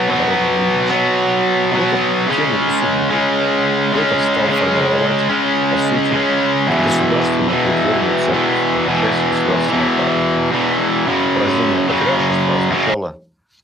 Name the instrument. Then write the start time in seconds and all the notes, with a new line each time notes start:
overdriven electric guitar
0.08 B2 F#3 B3
0.90 B2 F#3 B3
1.72 B2 F#3 B3
2.27 C#3 G#3 C#4
3.10 C#3 G#3 C#4
3.93 C#3 G#3 C#4
4.47 C#3 G#3
4.51 C#4
5.29 C#3 G#3 C#4
6.12 C#3 G#3
6.16 C#4
6.68 E2 B2 E3
7.49 B2 E3
7.53 E2
8.31 E2 B2 E3
8.87 E2 B2 E3
9.69 E2 B2 E3
10.51 E2 B2 E3
11.06 F#2 C#3 F#3
11.88 F#2 C#3 F#3
12.70 F#2 C#3 F#3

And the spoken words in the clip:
по народному единству. Петр тему усугубил. Петр стал формировать, по сути, государственную придворную церковь, как часть государственного аппарата. Упразднение патриаршества означало